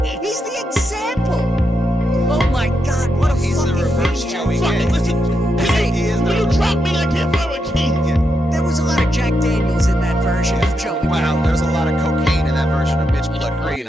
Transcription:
0.00 8.71 A#3 medium
0.00 1.02 D#4 medium
0.00 1.75 A#4 medium
0.00 13.76 C5 medium
0.00 13.76 C#5 medium
0.00 1.84 F5 medium
0.00 13.76 F5 medium
0.00 2.60 G5 medium
0.51 9.17 F4 medium
0.76 kick medium
0.76 cross-stick medium
1.17 2.37 A#1 medium
1.47 6.52 G#4 medium
1.58 kick loud
2.40 4.02 F1 medium
2.40 kick loud
2.40 cross-stick medium
3.23 kick loud
4.05 kick loud
4.05 cross-stick medium
4.46 5.66 A#1 medium
4.87 kick loud
5.69 6.48 A#1 medium
5.69 kick loud
5.69 cross-stick medium
6.51 7.30 D#2 medium
6.51 13.76 D#4 medium
6.51 kick loud
6.98 13.76 A#4 medium
7.12 13.76 F5 medium
7.33 kick loud
7.33 cross-stick medium
7.74 8.95 D#2 medium
8.16 kick loud
8.94 13.76 G5 medium
8.98 10.59 A#1 medium
8.98 kick loud
8.98 cross-stick medium
9.80 kick loud
10.62 kick loud
10.62 cross-stick medium
11.03 12.23 D#2 medium
11.45 kick loud
12.27 13.09 D#2 medium
12.27 kick loud
12.27 cross-stick medium
13.09 13.76 A#1 medium
13.09 13.76 A#3 medium
13.09 kick medium
13.60 13.76 F4 medium

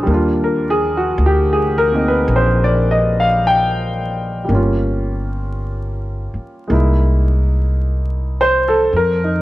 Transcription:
0.00 4.43 G3 medium
0.00 0.10 D4 medium
0.00 0.11 G#4 medium
0.00 0.11 A4 medium
0.00 0.11 A#4 medium
0.00 0.11 C5 medium
0.07 1.14 D#2 medium
0.07 1.90 A#3 soft
0.11 4.51 D4 soft
0.11 4.52 F4 medium
0.44 0.81 A#4 medium
0.70 0.94 G#4 medium
0.97 1.17 F#4 medium
1.18 2.25 D2 medium
1.26 1.59 G4 medium
1.53 1.91 G#4 medium
1.78 2.03 A#4 medium
1.92 4.47 A#3 soft
1.92 4.51 C4 soft
1.92 4.51 D#4 soft
2.08 2.27 B4 medium
2.28 4.45 A#1 medium
2.36 2.69 C5 medium
2.64 3.01 D5 medium
2.91 3.15 D#5 medium
3.20 3.38 F5 medium
3.47 4.50 G5 medium
4.45 6.68 G3 soft
4.45 6.68 A#3 soft
4.49 6.30 G1 medium
4.49 6.71 C#4 soft
4.55 6.73 F4 medium
6.34 muted upright bass stroke soft
6.68 8.87 C2 medium
6.68 8.90 G#3 soft
6.68 8.91 A#3 soft
6.68 8.91 D#4 soft
6.73 8.92 E4 soft
8.41 8.65 C5 medium
8.68 8.88 A4 medium
8.93 9.41 F2 medium
8.93 9.30 A#4 medium
9.24 9.41 D#4 soft

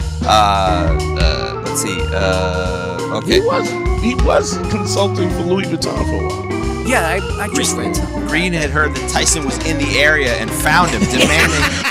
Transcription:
0.00 0.63 D#2 medium
0.00 kick soft
0.00 open hi-hat soft
0.21 snare soft
0.34 closed hi-hat medium
0.54 open hi-hat soft
0.66 1.29 D#2 medium
0.66 0.86 D#3 medium
0.66 0.86 C#4 medium
0.66 0.87 D#4 medium
0.66 0.86 G4 medium
0.66 0.86 C5 medium
0.66 kick soft
0.66 open hi-hat soft
0.87 1.23 F#4 loud
0.87 kick medium
0.99 closed hi-hat medium
1.20 1.55 G4 medium
1.20 kick medium
1.20 ride medium
1.32 1.95 A#2 medium
1.54 1.85 A4 loud
1.65 1.84 D#3 medium
1.65 1.84 C#4 medium
1.65 1.84 G4 medium
1.65 1.85 C5 medium
1.65 closed hi-hat medium
1.87 3.15 A#4 loud
1.99 2.62 D#2 medium
1.99 kick soft
1.99 open hi-hat soft
2.20 2.31 D#3 medium
2.20 2.31 C#4 medium
2.20 2.31 G4 medium
2.20 2.31 C5 medium
2.32 closed hi-hat medium
2.53 open hi-hat soft
2.65 3.28 A#2 medium
2.65 kick soft
2.65 open hi-hat soft
2.98 3.17 D#3 medium
2.98 3.17 C#4 medium
2.98 3.17 G4 medium
2.98 3.17 C5 medium
2.98 closed hi-hat soft
3.32 3.94 A#2 medium
3.32 3.41 D4 medium
3.32 kick soft
3.32 open hi-hat soft
3.51 3.62 G#3 medium
3.51 3.63 D4 medium
3.51 3.87 F4 medium
3.51 3.63 G4 medium
3.65 snare soft
3.65 closed hi-hat medium
3.86 4.20 F#4 medium
3.86 kick medium
3.86 open hi-hat soft
3.97 4.60 F2 medium
3.97 kick soft
3.97 open hi-hat soft
4.19 4.53 G#4 medium
4.19 kick medium
4.19 ride medium
4.51 4.62 F#3 medium
4.51 4.63 C4 medium
4.51 4.63 F4 medium
4.51 4.63 A4 medium
4.63 5.26 G#2 medium
4.63 4.86 G#4 medium
4.63 kick soft
4.63 open hi-hat soft
4.85 5.19 F#4 medium
4.97 closed hi-hat medium
5.17 5.60 F#3 medium
5.17 5.60 C4 medium
5.17 5.31 D#4 medium
5.17 5.61 F4 medium
5.17 open hi-hat soft
5.30 5.80 C3 medium
5.30 5.81 C4 medium
5.30 kick soft
5.30 open hi-hat soft
5.63 closed hi-hat soft
5.83 5.90 C3 soft
5.83 5.94 D#3 medium
5.83 5.95 C#4 medium
5.83 5.95 G4 medium
5.83 5.95 C5 medium
5.83 open hi-hat soft
5.96 6.27 D#2 medium
5.96 6.19 D#4 medium
5.96 kick soft
5.96 open hi-hat soft
6.20 6.41 F#4 loud
6.29 6.60 G2 medium
6.29 closed hi-hat medium
6.44 6.52 F#4 medium
6.50 6.93 A#3 medium
6.50 6.93 E4 medium
6.50 6.93 G4 medium
6.50 6.82 G4 medium
6.50 open hi-hat soft
6.63 7.26 C2 medium
6.63 kick soft
6.63 open hi-hat soft
6.85 7.15 A4 loud
6.95 closed hi-hat medium
7.17 7.30 A#4 medium
7.17 open hi-hat soft
7.29 7.92 F2 medium
7.29 7.49 G#4 medium
7.29 kick soft
7.29 open hi-hat soft
7.52 7.82 F#4 medium
7.62 7.95 F3 soft
7.62 7.95 C4 medium
7.62 7.96 D#4 medium
7.62 7.96 G#4 medium
7.62 closed hi-hat medium
7.85 7.96 F4 medium
7.95 8.58 A#1 medium
7.95 8.47 D4 medium
7.95 kick soft
7.95 open hi-hat soft
8.17 8.27 G#3 medium
8.17 8.28 D4 medium
8.17 8.28 G4 medium
8.28 closed hi-hat medium
8.62 8.94 D#2 medium
8.62 kick soft
8.62 ride medium
8.83 8.93 D#3 medium
8.83 8.93 C#4 medium
8.83 8.94 G4 medium
8.83 8.94 C5 medium
8.95 9.27 C2 medium
8.95 9.27 F#4 medium
8.95 kick soft
8.95 hi-hat pedal medium
8.95 ride medium
9.16 snare soft
9.16 ride soft
9.28 9.60 A#1 medium
9.28 9.50 G4 medium
9.28 kick soft
9.28 ride medium
9.48 9.62 D#4 medium
9.48 snare medium
9.60 9.93 G#1 medium
9.60 kick soft
9.60 hi-hat pedal soft
9.60 ride medium
9.65 9.83 C#4 medium
9.82 9.93 D#3 medium
9.82 9.93 C#4 medium
9.82 9.93 G4 medium
9.82 9.94 C5 medium
9.82 ride soft
9.93 10.26 A#1 medium
9.93 10.26 F#4 medium
9.93 kick soft
9.93 ride medium
10.26 10.59 B1 medium
10.26 10.49 G4 medium
10.26 kick soft
10.26 hi-hat pedal medium
10.26 ride medium
10.47 10.90 D#3 medium
10.47 10.90 C#4 medium
10.47 10.61 D#4 medium
10.47 10.90 G4 medium
10.47 10.91 C5 medium
10.47 ride soft
10.59 10.92 A#1 medium
10.59 10.82 C#4 medium
10.59 kick soft
10.59 ride medium
10.71 snare soft
10.82 snare soft
10.92 11.25 C#2 medium
10.92 11.25 F#4 medium
10.92 kick soft
10.92 hi-hat pedal soft
10.92 ride medium
11.03 snare soft
11.14 snare soft
11.14 ride soft
11.26 11.58 D#2 medium
11.26 11.48 G4 medium
11.26 kick soft
11.26 ride soft
11.47 11.58 D#3 medium
11.47 11.58 C#4 medium
11.47 11.59 D#4 medium
11.47 11.58 G4 medium
11.47 11.58 C5 medium
11.59 11.85 F2 medium
11.59 11.81 C#4 medium
11.59 kick soft
11.59 hi-hat pedal medium
11.59 ride medium
11.70 snare soft
11.80 snare soft
11.80 ride soft

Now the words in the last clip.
Uh, uh, let's see. Uh, okay, He was he was consulting for Louis Vuitton for a while. Yeah, I, I Green- just read something about Green that. had heard that Tyson was in the area and found him, demanding.